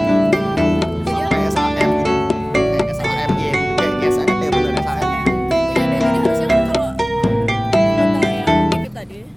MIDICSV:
0, 0, Header, 1, 6, 480
1, 0, Start_track
1, 0, Key_signature, 2, "major"
1, 0, Tempo, 494234
1, 1759, Time_signature, 4, 2, 24, 8
1, 8598, End_track
2, 0, Start_track
2, 0, Title_t, "Cuban tres"
2, 0, Program_c, 0, 25
2, 0, Note_on_c, 0, 64, 70
2, 304, Note_off_c, 0, 64, 0
2, 317, Note_on_c, 0, 67, 66
2, 550, Note_off_c, 0, 67, 0
2, 560, Note_on_c, 0, 69, 65
2, 1025, Note_off_c, 0, 69, 0
2, 1038, Note_on_c, 0, 67, 69
2, 1504, Note_off_c, 0, 67, 0
2, 1517, Note_on_c, 0, 62, 82
2, 1983, Note_off_c, 0, 62, 0
2, 1993, Note_on_c, 0, 69, 66
2, 2461, Note_off_c, 0, 69, 0
2, 2474, Note_on_c, 0, 74, 67
2, 2942, Note_off_c, 0, 74, 0
2, 2954, Note_on_c, 0, 69, 66
2, 3421, Note_off_c, 0, 69, 0
2, 3433, Note_on_c, 0, 66, 73
2, 3668, Note_off_c, 0, 66, 0
2, 3670, Note_on_c, 0, 62, 69
2, 4139, Note_off_c, 0, 62, 0
2, 4153, Note_on_c, 0, 66, 65
2, 4388, Note_off_c, 0, 66, 0
2, 4393, Note_on_c, 0, 67, 67
2, 4860, Note_off_c, 0, 67, 0
2, 4873, Note_on_c, 0, 66, 68
2, 5340, Note_off_c, 0, 66, 0
2, 5351, Note_on_c, 0, 64, 82
2, 5819, Note_off_c, 0, 64, 0
2, 5833, Note_on_c, 0, 70, 72
2, 6300, Note_off_c, 0, 70, 0
2, 6309, Note_on_c, 0, 76, 63
2, 6778, Note_off_c, 0, 76, 0
2, 6789, Note_on_c, 0, 70, 73
2, 7257, Note_off_c, 0, 70, 0
2, 7268, Note_on_c, 0, 67, 70
2, 7504, Note_off_c, 0, 67, 0
2, 7507, Note_on_c, 0, 64, 74
2, 7976, Note_off_c, 0, 64, 0
2, 7989, Note_on_c, 0, 67, 60
2, 8223, Note_off_c, 0, 67, 0
2, 8227, Note_on_c, 0, 69, 66
2, 8598, Note_off_c, 0, 69, 0
2, 8598, End_track
3, 0, Start_track
3, 0, Title_t, "Nylon-string guitar"
3, 0, Program_c, 1, 24
3, 70, Note_on_c, 1, 64, 69
3, 85, Note_on_c, 1, 62, 68
3, 94, Note_on_c, 1, 55, 59
3, 305, Note_off_c, 1, 64, 0
3, 310, Note_off_c, 1, 55, 0
3, 312, Note_off_c, 1, 62, 0
3, 313, Note_on_c, 1, 50, 47
3, 322, Note_on_c, 1, 55, 49
3, 330, Note_on_c, 1, 62, 52
3, 335, Note_on_c, 1, 64, 52
3, 543, Note_off_c, 1, 64, 0
3, 546, Note_off_c, 1, 50, 0
3, 551, Note_off_c, 1, 55, 0
3, 554, Note_on_c, 1, 64, 69
3, 555, Note_off_c, 1, 62, 0
3, 567, Note_on_c, 1, 62, 61
3, 575, Note_on_c, 1, 55, 53
3, 787, Note_off_c, 1, 64, 0
3, 793, Note_off_c, 1, 62, 0
3, 794, Note_off_c, 1, 55, 0
3, 1279, Note_on_c, 1, 50, 47
3, 1285, Note_on_c, 1, 55, 50
3, 1293, Note_on_c, 1, 62, 49
3, 1298, Note_on_c, 1, 64, 51
3, 1741, Note_off_c, 1, 50, 0
3, 1752, Note_off_c, 1, 55, 0
3, 1753, Note_on_c, 1, 50, 78
3, 1756, Note_off_c, 1, 62, 0
3, 1759, Note_off_c, 1, 64, 0
3, 1763, Note_on_c, 1, 57, 69
3, 1769, Note_on_c, 1, 61, 77
3, 1777, Note_on_c, 1, 66, 83
3, 1985, Note_off_c, 1, 66, 0
3, 1986, Note_off_c, 1, 50, 0
3, 1991, Note_off_c, 1, 57, 0
3, 1994, Note_off_c, 1, 61, 0
3, 1996, Note_on_c, 1, 66, 69
3, 2009, Note_on_c, 1, 61, 59
3, 2018, Note_on_c, 1, 57, 57
3, 2227, Note_off_c, 1, 57, 0
3, 2228, Note_off_c, 1, 66, 0
3, 2232, Note_on_c, 1, 50, 51
3, 2234, Note_off_c, 1, 61, 0
3, 2239, Note_on_c, 1, 57, 47
3, 2246, Note_on_c, 1, 61, 53
3, 2254, Note_on_c, 1, 66, 50
3, 2460, Note_off_c, 1, 66, 0
3, 2466, Note_off_c, 1, 50, 0
3, 2469, Note_off_c, 1, 57, 0
3, 2471, Note_on_c, 1, 66, 74
3, 2473, Note_off_c, 1, 61, 0
3, 2483, Note_on_c, 1, 61, 63
3, 2491, Note_on_c, 1, 57, 55
3, 2705, Note_off_c, 1, 66, 0
3, 2706, Note_off_c, 1, 57, 0
3, 2709, Note_off_c, 1, 61, 0
3, 3191, Note_on_c, 1, 50, 45
3, 3200, Note_on_c, 1, 57, 48
3, 3206, Note_on_c, 1, 61, 51
3, 3214, Note_on_c, 1, 66, 49
3, 3665, Note_off_c, 1, 50, 0
3, 3668, Note_off_c, 1, 57, 0
3, 3672, Note_off_c, 1, 61, 0
3, 3672, Note_on_c, 1, 55, 67
3, 3676, Note_off_c, 1, 66, 0
3, 3682, Note_on_c, 1, 59, 73
3, 3692, Note_on_c, 1, 66, 79
3, 3895, Note_off_c, 1, 66, 0
3, 3905, Note_off_c, 1, 55, 0
3, 3906, Note_on_c, 1, 66, 72
3, 3910, Note_off_c, 1, 59, 0
3, 3930, Note_on_c, 1, 59, 55
3, 4142, Note_off_c, 1, 66, 0
3, 4145, Note_off_c, 1, 59, 0
3, 4145, Note_on_c, 1, 55, 48
3, 4156, Note_on_c, 1, 59, 47
3, 4167, Note_on_c, 1, 66, 50
3, 4377, Note_off_c, 1, 66, 0
3, 4381, Note_off_c, 1, 55, 0
3, 4387, Note_off_c, 1, 59, 0
3, 4389, Note_on_c, 1, 66, 69
3, 4411, Note_on_c, 1, 59, 58
3, 4623, Note_off_c, 1, 66, 0
3, 4627, Note_off_c, 1, 59, 0
3, 5106, Note_on_c, 1, 55, 50
3, 5120, Note_on_c, 1, 59, 50
3, 5129, Note_on_c, 1, 66, 55
3, 5581, Note_off_c, 1, 55, 0
3, 5584, Note_on_c, 1, 48, 77
3, 5588, Note_off_c, 1, 59, 0
3, 5590, Note_on_c, 1, 52, 73
3, 5593, Note_off_c, 1, 66, 0
3, 5596, Note_on_c, 1, 58, 78
3, 5599, Note_on_c, 1, 60, 80
3, 5604, Note_on_c, 1, 64, 80
3, 5817, Note_off_c, 1, 64, 0
3, 5820, Note_off_c, 1, 48, 0
3, 5823, Note_off_c, 1, 52, 0
3, 5825, Note_off_c, 1, 60, 0
3, 5826, Note_off_c, 1, 58, 0
3, 5828, Note_on_c, 1, 64, 68
3, 5836, Note_on_c, 1, 60, 64
3, 5844, Note_on_c, 1, 58, 65
3, 5850, Note_on_c, 1, 52, 58
3, 6053, Note_off_c, 1, 52, 0
3, 6059, Note_off_c, 1, 58, 0
3, 6062, Note_off_c, 1, 64, 0
3, 6064, Note_on_c, 1, 52, 51
3, 6066, Note_off_c, 1, 60, 0
3, 6071, Note_on_c, 1, 58, 46
3, 6079, Note_on_c, 1, 60, 50
3, 6085, Note_on_c, 1, 64, 54
3, 6295, Note_off_c, 1, 64, 0
3, 6300, Note_off_c, 1, 52, 0
3, 6301, Note_off_c, 1, 60, 0
3, 6303, Note_off_c, 1, 58, 0
3, 6307, Note_on_c, 1, 64, 66
3, 6313, Note_on_c, 1, 60, 63
3, 6321, Note_on_c, 1, 58, 59
3, 6328, Note_on_c, 1, 52, 56
3, 6539, Note_off_c, 1, 52, 0
3, 6540, Note_off_c, 1, 58, 0
3, 6541, Note_off_c, 1, 64, 0
3, 6544, Note_off_c, 1, 60, 0
3, 7022, Note_on_c, 1, 52, 48
3, 7029, Note_on_c, 1, 58, 51
3, 7036, Note_on_c, 1, 60, 50
3, 7042, Note_on_c, 1, 64, 50
3, 7493, Note_off_c, 1, 52, 0
3, 7497, Note_on_c, 1, 50, 68
3, 7502, Note_off_c, 1, 58, 0
3, 7506, Note_off_c, 1, 60, 0
3, 7506, Note_on_c, 1, 55, 73
3, 7509, Note_off_c, 1, 64, 0
3, 7512, Note_on_c, 1, 62, 75
3, 7521, Note_on_c, 1, 64, 83
3, 7734, Note_off_c, 1, 64, 0
3, 7736, Note_off_c, 1, 50, 0
3, 7741, Note_off_c, 1, 55, 0
3, 7744, Note_off_c, 1, 62, 0
3, 7745, Note_on_c, 1, 64, 70
3, 7758, Note_on_c, 1, 62, 61
3, 7769, Note_on_c, 1, 55, 55
3, 7980, Note_off_c, 1, 64, 0
3, 7982, Note_off_c, 1, 55, 0
3, 7984, Note_on_c, 1, 50, 48
3, 7987, Note_off_c, 1, 62, 0
3, 7994, Note_on_c, 1, 55, 55
3, 8000, Note_on_c, 1, 62, 54
3, 8004, Note_on_c, 1, 64, 50
3, 8216, Note_off_c, 1, 64, 0
3, 8220, Note_off_c, 1, 50, 0
3, 8225, Note_off_c, 1, 55, 0
3, 8228, Note_off_c, 1, 62, 0
3, 8228, Note_on_c, 1, 64, 67
3, 8238, Note_on_c, 1, 62, 60
3, 8248, Note_on_c, 1, 55, 57
3, 8461, Note_off_c, 1, 55, 0
3, 8462, Note_off_c, 1, 64, 0
3, 8467, Note_off_c, 1, 62, 0
3, 8598, End_track
4, 0, Start_track
4, 0, Title_t, "Analog synth bass"
4, 0, Program_c, 2, 38
4, 0, Note_on_c, 2, 45, 88
4, 493, Note_off_c, 2, 45, 0
4, 553, Note_on_c, 2, 40, 97
4, 1237, Note_off_c, 2, 40, 0
4, 1270, Note_on_c, 2, 38, 86
4, 2411, Note_off_c, 2, 38, 0
4, 2469, Note_on_c, 2, 33, 96
4, 3154, Note_off_c, 2, 33, 0
4, 3187, Note_on_c, 2, 31, 87
4, 4329, Note_off_c, 2, 31, 0
4, 4390, Note_on_c, 2, 38, 98
4, 4839, Note_off_c, 2, 38, 0
4, 4867, Note_on_c, 2, 37, 73
4, 5094, Note_off_c, 2, 37, 0
4, 5103, Note_on_c, 2, 36, 85
4, 6246, Note_off_c, 2, 36, 0
4, 6305, Note_on_c, 2, 36, 93
4, 6991, Note_off_c, 2, 36, 0
4, 7024, Note_on_c, 2, 33, 92
4, 8167, Note_off_c, 2, 33, 0
4, 8224, Note_on_c, 2, 40, 95
4, 8598, Note_off_c, 2, 40, 0
4, 8598, End_track
5, 0, Start_track
5, 0, Title_t, "Muted nylon-string guitar strokes"
5, 801, Note_on_c, 9, 29, 57
5, 898, Note_off_c, 9, 29, 0
5, 2713, Note_on_c, 9, 29, 60
5, 2810, Note_off_c, 9, 29, 0
5, 4634, Note_on_c, 9, 29, 55
5, 4732, Note_off_c, 9, 29, 0
5, 6548, Note_on_c, 9, 29, 59
5, 6645, Note_off_c, 9, 29, 0
5, 8468, Note_on_c, 9, 29, 62
5, 8565, Note_off_c, 9, 29, 0
5, 8598, End_track
6, 0, Start_track
6, 0, Title_t, "Drums"
6, 317, Note_on_c, 9, 60, 56
6, 319, Note_on_c, 9, 75, 62
6, 414, Note_off_c, 9, 60, 0
6, 416, Note_off_c, 9, 75, 0
6, 554, Note_on_c, 9, 60, 33
6, 651, Note_off_c, 9, 60, 0
6, 796, Note_on_c, 9, 60, 67
6, 893, Note_off_c, 9, 60, 0
6, 1035, Note_on_c, 9, 60, 33
6, 1132, Note_off_c, 9, 60, 0
6, 1275, Note_on_c, 9, 60, 34
6, 1275, Note_on_c, 9, 61, 77
6, 1277, Note_on_c, 9, 75, 63
6, 1372, Note_off_c, 9, 60, 0
6, 1372, Note_off_c, 9, 61, 0
6, 1374, Note_off_c, 9, 75, 0
6, 1513, Note_on_c, 9, 60, 32
6, 1610, Note_off_c, 9, 60, 0
6, 1756, Note_on_c, 9, 60, 66
6, 1756, Note_on_c, 9, 75, 62
6, 1853, Note_off_c, 9, 60, 0
6, 1853, Note_off_c, 9, 75, 0
6, 2235, Note_on_c, 9, 60, 60
6, 2332, Note_off_c, 9, 60, 0
6, 2475, Note_on_c, 9, 60, 34
6, 2476, Note_on_c, 9, 75, 63
6, 2572, Note_off_c, 9, 60, 0
6, 2573, Note_off_c, 9, 75, 0
6, 2714, Note_on_c, 9, 60, 72
6, 2812, Note_off_c, 9, 60, 0
6, 2960, Note_on_c, 9, 60, 35
6, 3057, Note_off_c, 9, 60, 0
6, 3196, Note_on_c, 9, 60, 32
6, 3196, Note_on_c, 9, 61, 73
6, 3293, Note_off_c, 9, 60, 0
6, 3293, Note_off_c, 9, 61, 0
6, 3433, Note_on_c, 9, 75, 63
6, 3434, Note_on_c, 9, 60, 33
6, 3531, Note_off_c, 9, 60, 0
6, 3531, Note_off_c, 9, 75, 0
6, 3675, Note_on_c, 9, 60, 67
6, 3772, Note_off_c, 9, 60, 0
6, 4154, Note_on_c, 9, 75, 63
6, 4156, Note_on_c, 9, 60, 57
6, 4251, Note_off_c, 9, 75, 0
6, 4253, Note_off_c, 9, 60, 0
6, 4394, Note_on_c, 9, 60, 35
6, 4492, Note_off_c, 9, 60, 0
6, 4633, Note_on_c, 9, 60, 68
6, 4731, Note_off_c, 9, 60, 0
6, 4873, Note_on_c, 9, 60, 33
6, 4970, Note_off_c, 9, 60, 0
6, 5112, Note_on_c, 9, 60, 32
6, 5112, Note_on_c, 9, 61, 82
6, 5119, Note_on_c, 9, 75, 65
6, 5209, Note_off_c, 9, 60, 0
6, 5209, Note_off_c, 9, 61, 0
6, 5216, Note_off_c, 9, 75, 0
6, 5351, Note_on_c, 9, 60, 30
6, 5448, Note_off_c, 9, 60, 0
6, 5590, Note_on_c, 9, 75, 63
6, 5594, Note_on_c, 9, 60, 65
6, 5687, Note_off_c, 9, 75, 0
6, 5692, Note_off_c, 9, 60, 0
6, 6071, Note_on_c, 9, 60, 57
6, 6168, Note_off_c, 9, 60, 0
6, 6310, Note_on_c, 9, 60, 33
6, 6312, Note_on_c, 9, 75, 61
6, 6407, Note_off_c, 9, 60, 0
6, 6409, Note_off_c, 9, 75, 0
6, 6552, Note_on_c, 9, 60, 64
6, 6649, Note_off_c, 9, 60, 0
6, 6792, Note_on_c, 9, 60, 34
6, 6889, Note_off_c, 9, 60, 0
6, 7027, Note_on_c, 9, 60, 30
6, 7027, Note_on_c, 9, 61, 78
6, 7124, Note_off_c, 9, 60, 0
6, 7124, Note_off_c, 9, 61, 0
6, 7268, Note_on_c, 9, 75, 61
6, 7270, Note_on_c, 9, 60, 33
6, 7365, Note_off_c, 9, 75, 0
6, 7367, Note_off_c, 9, 60, 0
6, 7509, Note_on_c, 9, 60, 66
6, 7606, Note_off_c, 9, 60, 0
6, 7983, Note_on_c, 9, 75, 58
6, 7990, Note_on_c, 9, 60, 53
6, 8080, Note_off_c, 9, 75, 0
6, 8087, Note_off_c, 9, 60, 0
6, 8229, Note_on_c, 9, 60, 32
6, 8326, Note_off_c, 9, 60, 0
6, 8468, Note_on_c, 9, 60, 67
6, 8565, Note_off_c, 9, 60, 0
6, 8598, End_track
0, 0, End_of_file